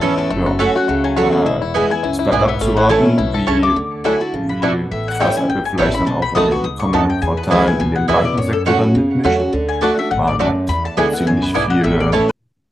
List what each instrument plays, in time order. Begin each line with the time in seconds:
Already playing: steel-string acoustic guitar E2, five-string banjo E4 A4
0.01 upright bass G#1, steel-string acoustic guitar E3 B3 C#4 E4, five-string banjo C#4, mandolin C#4 A4 E5 B5
0.18 five-string banjo A3, mandolin A5
0.30 upright bass F#1, steel-string acoustic guitar F#2, five-string banjo A3
0.46 five-string banjo F#4
0.59 steel-string acoustic guitar F#3 A3 C#4 F#4, mandolin A3 F#4 C#5 E5 F#5, five-string banjo A4
0.75 steel-string acoustic guitar C#4 F#4, five-string banjo F#4, mandolin F#5
0.88 upright bass C#2, steel-string acoustic guitar C#3, five-string banjo A3
1.04 five-string banjo F#3, mandolin G#5
1.16 steel-string acoustic guitar F#3 A3 C#4 F#4, mandolin A3 F#4 C#5 F#5 A5, five-string banjo F#4
1.33 five-string banjo C#4
1.45 upright bass E1, steel-string acoustic guitar E2, five-string banjo E4
1.62 five-string banjo E4
1.74 steel-string acoustic guitar E3 G#3 B3 E4, mandolin B3 E4 B4 G#5, five-string banjo B3
1.90 steel-string acoustic guitar B3 E4, five-string banjo E4, mandolin G#5
2.03 upright bass C#2, steel-string acoustic guitar F#2, five-string banjo E4
2.19 five-string banjo E4
2.31 upright bass B1, steel-string acoustic guitar G#2, mandolin B3 E4 B4 D5 G#5, five-string banjo E4
2.48 five-string banjo B3, mandolin E5
2.61 upright bass A1, steel-string acoustic guitar A2, five-string banjo C#4
2.77 five-string banjo E4, mandolin F#5
2.89 steel-string acoustic guitar E3 A3 C#4 E4, mandolin A3 E4 C#5 G#5 A5, five-string banjo A3
3.05 five-string banjo C#4, steel-string acoustic guitar C#4 E4
3.18 upright bass B1, steel-string acoustic guitar B2, five-string banjo E4
3.34 five-string banjo A4
3.47 upright bass C#2, steel-string acoustic guitar C#3, mandolin A3 E4 C#5 A5, five-string banjo C#4
3.63 five-string banjo A3, mandolin D6
3.76 upright bass D2, steel-string acoustic guitar D3
4.04 steel-string acoustic guitar F#3 A3 E4 F#4, mandolin A3 E4 D5 F#5 G#5, five-string banjo A3 D4 E4
4.20 steel-string acoustic guitar E4 F#4, mandolin A5
4.33 upright bass A1, steel-string acoustic guitar C#3
4.49 mandolin B5
4.62 steel-string acoustic guitar B2, mandolin A3 E4 D5 F#5 C#6, five-string banjo A3 D4 E4
4.91 upright bass A1, steel-string acoustic guitar A2, mandolin E5
5.08 mandolin F#5
5.20 steel-string acoustic guitar E3 G3 C#4 E4, mandolin A3 E4 C#5 G5, five-string banjo A3 C#4 E4
5.37 steel-string acoustic guitar C#4 E4, mandolin G#5
5.49 upright bass G1, steel-string acoustic guitar E2, mandolin G5
5.65 mandolin G#5
5.78 upright bass A1, steel-string acoustic guitar E3 G3 C#4 E4, mandolin A3 E4 C#5 G5 A5, five-string banjo A3 C#4 E4
5.94 steel-string acoustic guitar C#4 E4, mandolin B5
6.06 upright bass B1, steel-string acoustic guitar B2, mandolin A5
6.22 mandolin B5
6.35 upright bass B1, steel-string acoustic guitar D#3 A3 B3 F#4, five-string banjo A3 D#4 F#4, mandolin B3 F#4 D#5 A5 D#6
6.51 steel-string acoustic guitar B3 F#4, mandolin C#6
6.64 upright bass C#2, steel-string acoustic guitar G#2, mandolin D#6
6.80 mandolin C#6
6.93 upright bass D#2, steel-string acoustic guitar F#2, five-string banjo A3 D#4 F#4, mandolin B3 F#4 D#5 A5
7.10 mandolin G5
7.22 upright bass E2, steel-string acoustic guitar E2, mandolin G#5
7.37 mandolin B4
7.50 upright bass C#2, steel-string acoustic guitar E3 G#3 B3 E4, mandolin B3 E4 B4 E5 G#5, five-string banjo B3 E4
7.66 steel-string acoustic guitar B3 E4, mandolin G#5
7.80 upright bass D2, steel-string acoustic guitar B2, mandolin G#5
7.96 mandolin F#5
8.08 upright bass E2, steel-string acoustic guitar E3 G#3 B3 E4, mandolin B3 E4 B4 E5 G#5, five-string banjo B3 E4
8.24 steel-string acoustic guitar B3 E4, mandolin D5
8.37 upright bass F#2, steel-string acoustic guitar F#2, mandolin C#5
8.53 mandolin A4
8.66 steel-string acoustic guitar F#3 A3 C#4 F#4, mandolin A3 F#4 C#5 F#5, five-string banjo A3 C#4 F#4
8.81 steel-string acoustic guitar C#4 F#4
8.95 upright bass F#2, steel-string acoustic guitar C#3
9.23 upright bass E2, steel-string acoustic guitar F#3 A3 C#4 F#4, mandolin A3 F#4 C#5 F#5, five-string banjo A3 C#4 F#4
9.39 steel-string acoustic guitar C#4 F#4
9.53 upright bass D2, steel-string acoustic guitar D3
9.69 mandolin G#5
9.81 steel-string acoustic guitar D3 A3 D4 F#4, mandolin A3 F#4 D5 F#5 A5, five-string banjo A3 D4 F#4
9.98 steel-string acoustic guitar D4 F#4, mandolin E5
10.11 upright bass A1, steel-string acoustic guitar G#2, mandolin F#5
10.28 mandolin D5
10.39 steel-string acoustic guitar F#2, mandolin A3 F#4 D5 A5, five-string banjo A3 D4 F#4
10.68 upright bass E2, steel-string acoustic guitar E2, mandolin B5
10.85 mandolin A5
10.97 upright bass D2, steel-string acoustic guitar D3 G#3 B3 E4, mandolin B3 E4 D5 G#5, five-string banjo B3 D4 E4
11.13 steel-string acoustic guitar B3 E4, mandolin F#5
11.26 upright bass C#2, steel-string acoustic guitar F#2, mandolin G#5
11.42 mandolin B4
11.54 upright bass B1, steel-string acoustic guitar G#2, mandolin B3 E4 D5 G#5, five-string banjo B3 D4 E4
11.70 mandolin F#5
11.83 upright bass A1, steel-string acoustic guitar A2, mandolin E5
12.00 mandolin D5
12.12 steel-string acoustic guitar E3 A3 C#4 E4, mandolin A3 E4 C#5 A5, five-string banjo A3 C#4 E4
12.28 steel-string acoustic guitar E4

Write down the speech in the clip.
Ja, mal, es bleibt abzuwarten, wie, wie krass Apple vielleicht dann auch in den kommenden Quartalen in dem Bankensektor dann mitmischt. Man hat ziemlich viele